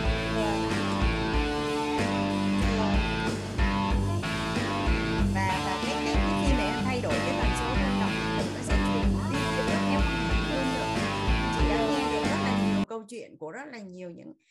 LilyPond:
<<
  \new Staff \with { instrumentName = "Distorted electric guitar" } { \clef bass \time 4/4 \key g \lydian \tempo 4 = 94 a,4 g,8 a,8 d4 g,4 | g,8 a,8 g,8 g,8 g,8 a,8 g,8 a,8 | g,8 d4 g,8 d8 g,8 g,8 b,8 | g,8 a,8 g,8 g,8 g,8 a,8 g,8 a,8 |
a,4 g,8 a,8 d4 g,4 | }
  \new Staff \with { instrumentName = "Fingered electric bass" } { \clef bass \time 4/4 \key g \lydian a,,4 g,,8 a,,8 d,4 g,,4 | g,,8 a,,8 g,,8 g,,8 g,,8 a,,8 g,,8 a,,8 | g,,8 d,4 g,,8 d,8 g,,8 g,,8 b,,8 | g,,8 a,,8 g,,8 g,,8 g,,8 a,,8 g,,8 a,,8 |
a,,4 g,,8 a,,8 d,4 g,,4 | }
  \new DrumStaff \with { instrumentName = "Drums" } \drummode { \time 4/4 <hho bd>8 hho8 <hho sn>16 sn16 <hho bd>8 <hho bd>8 hho8 <hho sn>8 hho8 | <cymc bd>8 <hho bd>8 <hho sn>16 sn16 <hho bd>8 <hho bd>8 hho8 <hho sn>8 <hho bd>8 | <hho bd>8 hho8 <hho sn>8 <hho bd>8 <hho bd>8 hho8 <hho sn>8 <hho bd>8 | <hho bd>8 hho8 <hho sn>8 <hho bd>8 <hho bd>8 hho8 <hho sn>8 <hho bd>8 |
<hho bd>8 hho8 <hho sn>16 sn16 <hho bd>8 <hho bd>8 hho8 <hho sn>8 hho8 | }
>>